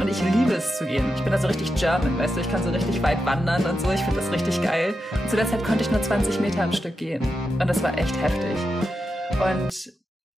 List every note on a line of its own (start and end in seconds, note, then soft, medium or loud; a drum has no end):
0.00 0.19 G2 medium
0.00 0.18 G3 loud
0.18 0.44 F2 medium
0.18 0.44 F3 medium
0.18 0.44 C5 medium
0.18 0.46 F5 medium
0.18 closed hi-hat medium
0.46 0.95 C5 medium
0.46 0.97 D#5 medium
0.46 snare loud
0.46 closed hi-hat medium
0.72 closed hi-hat medium
0.97 1.22 C2 medium
0.97 1.22 C3 loud
0.97 1.47 C5 medium
0.97 1.47 D#5 medium
0.97 kick medium
0.97 closed hi-hat medium
1.23 1.49 C2 medium
1.23 1.44 C3 medium
1.23 closed hi-hat medium
1.50 1.75 D#2 medium
1.50 1.74 D#3 loud
1.50 snare loud
1.50 closed hi-hat medium
1.75 2.01 C2 medium
1.75 2.01 C3 medium
1.75 kick loud
1.75 closed hi-hat medium
2.02 3.03 A#1 medium
2.02 3.05 A#2 medium
2.02 kick medium
2.02 closed hi-hat medium
2.28 closed hi-hat medium
2.56 snare medium
2.81 snare medium
2.94 snare medium
3.05 3.31 C2 medium
3.05 3.31 C3 medium
3.05 kick loud
3.05 closed hi-hat medium
3.32 3.58 C2 medium
3.32 3.53 C3 medium
3.32 closed hi-hat medium
3.57 3.83 D#2 medium
3.57 3.83 D#3 loud
3.57 snare loud
3.57 closed hi-hat medium
3.85 4.09 C2 medium
3.85 4.10 C3 medium
3.85 4.09 D#5 medium
3.85 4.09 G5 medium
3.85 kick loud
3.85 closed hi-hat medium
4.09 4.35 G2 medium
4.09 4.36 G3 medium
4.09 5.10 C5 medium
4.09 5.12 D#5 medium
4.09 kick loud
4.09 closed hi-hat medium
4.36 4.61 F2 medium
4.36 4.62 F3 medium
4.36 closed hi-hat medium
4.64 snare loud
4.64 closed hi-hat medium
4.90 closed hi-hat medium
5.13 5.40 C2 medium
5.13 5.39 C3 loud
5.13 5.39 C5 medium
5.13 5.38 D#5 medium
5.13 kick loud
5.13 closed hi-hat medium
5.37 5.64 A#4 medium
5.41 5.66 C2 medium
5.41 5.62 C3 medium
5.41 5.66 F4 medium
5.41 closed hi-hat medium
5.64 5.92 D#3 loud
5.64 6.21 G4 medium
5.64 6.20 C5 medium
5.64 closed hi-hat medium
5.69 5.92 D#2 medium
5.69 snare loud
5.94 6.18 C2 medium
5.94 6.19 C3 medium
5.94 kick loud
5.94 closed hi-hat medium
6.19 6.44 G2 loud
6.19 6.45 G3 loud
6.19 6.42 F4 medium
6.19 6.40 A#4 medium
6.19 kick loud
6.19 closed hi-hat medium
6.44 6.70 F3 medium
6.44 closed hi-hat medium
6.48 6.71 F2 medium
6.72 snare loud
6.72 closed hi-hat medium
6.98 closed hi-hat medium
7.22 7.49 C2 medium
7.22 7.46 C3 medium
7.22 kick loud
7.22 closed hi-hat medium
7.47 7.75 C2 medium
7.47 7.70 C3 medium
7.47 closed hi-hat medium
7.73 8.00 D#2 medium
7.73 8.00 D#3 loud
7.73 snare loud
7.73 closed hi-hat medium
8.00 8.27 C2 medium
8.00 8.27 C3 loud
8.00 8.51 G4 medium
8.00 8.57 C5 medium
8.00 kick loud
8.00 closed hi-hat medium
8.27 8.53 G2 loud
8.27 8.53 G3 medium
8.27 kick loud
8.27 closed hi-hat medium
8.52 8.79 F3 medium
8.52 8.79 A#4 medium
8.52 closed hi-hat medium
8.56 8.80 F2 medium
8.56 8.82 D#5 medium
8.80 9.29 C5 medium
8.80 9.30 F5 loud
8.80 snare loud
8.80 closed hi-hat medium
9.07 closed hi-hat medium
9.31 9.58 C2 loud
9.31 9.56 C3 loud
9.31 9.70 C5 medium
9.31 9.70 D#5 medium
9.31 kick loud
9.31 closed hi-hat medium
9.57 9.70 C2 medium
9.57 9.70 C3 medium
9.57 closed hi-hat medium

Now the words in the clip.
Und ich liebe es zu gehen. Ich bin da so richtig German, weißt du, ich kann so richtig weit wandern und so. Ich finde das richtig geil. Und zu der Zeit konnte ich nur 20 Meter am Stück gehen. Und das war echt heftig. Und